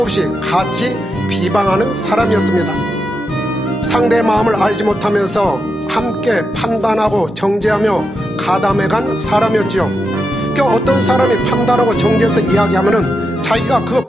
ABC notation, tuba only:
X:1
M:6/8
L:1/8
Q:3/8=111
K:Eb
V:1 name="Tuba" clef=bass
E,,3 B,,,3 | G,,3 D,,3 | G,,3 D,,3 | C,,3 G,,,3 |
A,,,3 B,,,3 | E,,3 B,,,3 | E,,3 B,,,3 | E,,3 B,,,3 |
E,,3 B,,,3 | G,,3 D,,3 | G,,3 D,,3 | [K:Dblyd] F,,3 F,,3 |
F,,3 F,,3 |]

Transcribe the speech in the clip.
없이 같이 비방하는 사람이었습니다. 상대의 마음을 알지 못하면서 함께 판단하고 정죄하며 가담해 간 사람이었지요. 그러니까 어떤 사람이 판단하고 정죄해서 이야기하면은 자기가 그